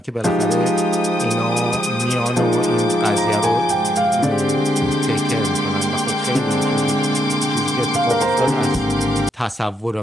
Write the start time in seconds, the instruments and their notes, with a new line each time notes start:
0.24 grand piano F3 G#3 D#4 G4, string section F3 G#3 G5 D#6, shaker
0.41 shaker
0.51 shaker
0.66 shaker
0.78 shaker
0.93 shaker
1.04 shaker
1.20 shaker
1.31 shaker
1.57 shaker
1.73 shaker
1.84 shaker
2.00 shaker
2.11 shaker
2.26 shaker
2.36 grand piano F3 G#3 D#4 F4, string section D6, shaker
2.53 shaker
2.64 shaker
2.79 shaker
2.90 shaker
3.05 shaker
3.17 grand piano A#5, shaker
3.32 shaker
3.43 grand piano G#5, shaker
3.69 grand piano G5, shaker
3.85 shaker
3.96 grand piano F5, shaker
4.12 shaker
4.22 grand piano D3 G#3 C4 F4 D5, string section A#3 C6 D6, shaker
4.31 grand piano G4
4.39 shaker
4.49 shaker
4.66 shaker
4.76 shaker
4.91 shaker
5.03 shaker
5.18 shaker
5.29 shaker
5.45 shaker
5.55 shaker
5.82 shaker
5.98 shaker
6.08 shaker
6.25 shaker
6.35 grand piano D3 G#3 C4 D4, shaker
6.51 shaker
6.62 shaker
6.78 shaker
6.89 shaker
7.04 shaker
7.15 shaker
7.30 shaker
7.42 shaker
7.57 shaker
7.68 shaker
7.83 shaker
7.94 grand piano F5, shaker
8.10 grand piano A#4, shaker
8.21 grand piano C5 A#5, shaker
8.37 grand piano G#4, shaker
8.47 grand piano D3 A#3 C4 G4, string section A#4, shaker
8.63 shaker
8.74 upright bass G#1, shaker
8.90 shaker
9.01 shaker
9.16 shaker